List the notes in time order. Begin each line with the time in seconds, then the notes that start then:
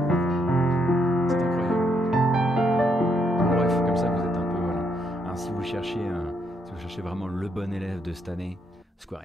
Already playing: A#2 D3 G3 A#3
0.10 F2
0.48 C3
0.88 F3
1.30 C4
1.70 A3
2.13 C3 A5
2.34 G5
2.56 A3 F5
2.79 D5
3.00 F3
3.39 A#1 F2
3.44 F3 A#3
3.49 D4 A4